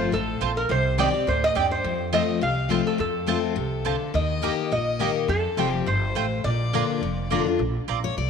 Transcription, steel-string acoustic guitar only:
0.00 0.11 F3 loud
0.00 0.11 A3 medium
0.00 0.11 C4 medium
0.00 0.12 F4 loud
0.12 0.40 A2 medium
0.41 0.69 A#2 medium
0.69 1.24 C3 medium
0.98 1.13 D#3 medium
0.98 1.13 G3 loud
0.98 1.13 C4 loud
0.98 1.12 G4 loud
1.13 1.28 C4 medium
1.13 1.26 G4 medium
1.27 1.54 A2 loud
1.55 1.83 G2 medium
1.85 2.39 F2 medium
2.13 2.40 F3 loud
2.13 2.41 A3 loud
2.13 2.41 C4 loud
2.13 2.41 F4 medium
2.41 2.96 C3 loud
2.69 2.97 F3 medium
2.69 2.98 A3 medium
2.69 2.98 C4 loud
2.69 2.98 F4 loud
2.98 3.54 F2 loud
3.27 3.55 F3 medium
3.27 3.55 A3 medium
3.27 3.55 C4 loud
3.27 3.56 F4 loud
3.56 3.84 C3 medium
3.86 4.13 D3 medium
4.14 4.41 D#3 loud
4.42 4.70 D#3 loud
4.42 4.70 A#3 loud
4.42 4.70 D#4 medium
4.42 4.71 G4 loud
4.72 5.27 A#2 medium
4.99 5.27 D#3 medium
4.99 5.28 A#3 medium
4.99 5.28 D#4 loud
4.99 5.29 G4 medium
5.29 5.84 F2 medium
5.57 5.85 F3 medium
5.57 5.86 G3 loud
5.57 5.86 C4 loud
5.57 5.86 G4 medium
5.86 6.14 G2 medium
6.16 6.43 A2 medium
6.44 6.99 A#2 medium
6.73 7.01 D3 medium
6.73 7.01 A#3 loud
6.73 7.02 D4 loud
6.73 7.02 F4 loud
7.03 7.57 F2 medium
7.31 7.45 D3 medium
7.31 7.46 A#3 medium
7.31 7.46 D4 medium
7.31 7.45 F4 medium
7.46 7.60 D4 soft
7.46 7.59 F4 soft
8.04 8.17 C#5 medium
8.18 8.29 D5 medium

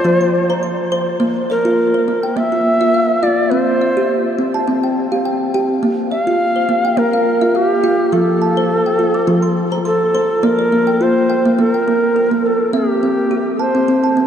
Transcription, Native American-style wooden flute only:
0.00 0.63 C5 medium
1.51 2.38 A#4 medium
2.37 3.25 E5 medium
3.23 3.52 D5 medium
3.50 4.38 C5 medium
6.11 6.99 F5 medium
6.98 7.58 A#4 medium
7.56 8.14 G4 medium
8.13 9.55 A4 medium
9.86 10.46 A4 medium
10.44 11.04 A#4 medium
11.02 11.61 C5 medium
11.60 12.47 A#4 medium
12.46 12.74 A4 medium
12.75 13.63 G4 medium
13.61 14.20 C5 medium

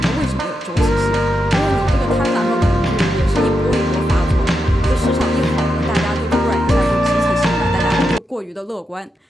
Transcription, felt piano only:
0.00 0.74 A#3 medium
0.00 0.76 D4 medium
0.00 0.78 D#4 medium
0.00 0.79 A#4 medium
0.74 2.02 A#3 medium
0.74 2.03 D4 medium
0.74 2.04 F4 medium
0.79 2.04 A#4 medium
2.06 3.31 A#3 medium
2.06 3.31 D4 medium
2.06 3.32 F4 medium
2.10 3.33 C5 loud
3.35 3.68 A#3 loud
3.35 3.69 D4 medium
3.35 3.69 F4 medium
3.35 3.70 A4 loud
3.71 4.99 A#3 medium
3.71 4.99 C4 medium
3.71 5.00 F4 medium
3.76 5.01 G4 medium
5.02 6.27 A#3 medium
5.02 6.28 C4 medium
5.02 6.28 F4 medium
5.07 6.29 C5 medium
6.32 6.65 A#3 medium
6.32 6.65 C4 medium
6.32 6.66 F4 medium
6.32 6.66 G4 loud
6.67 7.95 C4 medium
6.67 7.96 D4 medium
6.67 7.97 F4 medium
6.71 7.97 A#4 medium
7.99 8.18 C4 medium
7.99 8.18 D4 medium
7.99 8.18 F4 medium
8.03 8.18 C5 loud

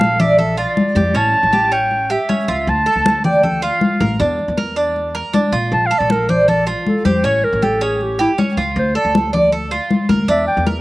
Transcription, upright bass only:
0.00 0.63 A#1 medium
0.95 1.14 F2 medium
1.14 1.33 A1 medium
1.43 2.16 A1 medium
2.48 2.66 C#2 medium
2.67 2.85 D2 medium
2.96 3.68 D2 medium
4.01 4.19 A1 loud
4.20 4.38 E2 loud
4.48 5.21 E2 medium
5.52 5.71 A#2 medium
5.72 5.90 A#1 medium
6.00 6.73 A#1 medium
7.05 7.23 F2 medium
7.24 7.42 A1 medium
7.53 8.25 A1 medium
8.57 8.75 C#2 medium
8.76 8.94 D2 loud
9.05 9.77 D2 medium
10.09 10.28 D2 medium
10.28 10.46 E2 medium
10.57 10.81 E2 medium

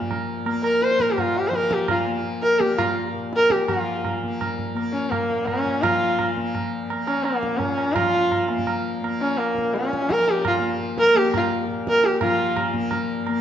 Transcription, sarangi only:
0.64 0.85 A#4 medium
0.83 1.02 C5 loud
1.01 1.13 A#4 medium
1.11 1.22 G4 medium
1.21 1.40 F4 medium
1.38 1.49 G4 medium
1.48 1.57 C5 medium
1.55 1.75 A#4 medium
1.73 1.90 G4 medium
1.91 2.07 F4 medium
2.42 2.61 A#4 medium
2.60 2.77 G4 medium
2.78 2.95 F4 medium
3.36 3.53 A#4 loud
3.51 3.68 G4 medium
3.68 4.18 F4 medium
4.92 5.12 C#4 medium
5.11 5.48 A#3 medium
5.46 5.84 C#4 medium
5.82 6.36 F4 medium
7.07 7.25 C#4 medium
7.23 7.59 A#3 medium
7.57 7.95 C#4 medium
7.93 8.49 F4 loud
9.21 9.39 C#4 medium
9.38 9.75 A#3 medium
9.74 10.13 C#4 medium
10.11 10.31 A#4 loud
10.30 10.46 G4 medium
10.47 10.63 F4 medium
10.99 11.18 A#4 loud
11.17 11.34 G4 loud
11.36 11.52 F4 medium
11.89 12.07 A#4 loud
12.05 12.21 G4 medium
12.22 12.71 F4 medium

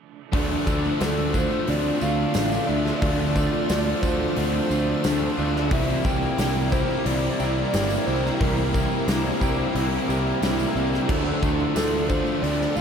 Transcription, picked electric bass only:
0.33 0.55 D2 medium
0.67 0.89 D2 medium
1.01 1.45 D2 loud
1.69 1.90 D2 medium
2.02 2.24 D2 medium
2.36 2.58 A1 loud
2.69 2.91 D2 medium
3.02 3.46 D2 loud
3.70 3.92 D2 medium
4.03 4.25 D2 medium
4.37 4.59 D2 medium
4.70 4.93 D2 loud
5.05 5.27 D2 loud
5.38 5.71 D2 medium
5.71 5.93 C2 medium
6.05 6.27 C2 medium
6.39 6.83 C2 loud
7.06 7.28 C2 loud
7.40 7.62 C2 medium
7.74 7.96 G1 medium
8.08 8.30 C2 medium
8.41 8.85 C2 medium
9.08 9.30 C2 medium
9.41 9.64 C2 medium
9.75 9.97 C2 medium
10.09 10.31 C2 loud
10.42 10.64 C2 medium
10.76 10.98 C2 medium
11.09 11.31 D2 medium
11.43 11.65 D2 medium
11.76 12.20 D2 loud
12.43 12.65 D2 medium
12.77 12.81 D2 medium

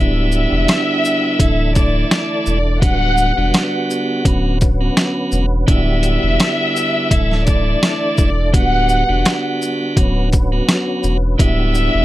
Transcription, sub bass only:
0.00 0.46 D1 loud
0.52 0.66 E1 medium
1.40 2.04 D1 loud
2.47 2.84 E1 medium
2.82 3.32 D1 loud
3.38 3.52 E1 medium
4.25 4.89 D1 loud
5.32 5.65 E1 medium
5.68 6.18 D1 loud
6.23 6.38 E1 loud
7.11 7.75 D1 loud
8.18 8.55 E1 medium
8.54 9.03 D1 loud
9.09 9.24 E1 medium
9.97 10.61 D1 loud
11.04 11.36 E1 medium
11.39 11.89 D1 loud
11.95 12.05 E1 loud

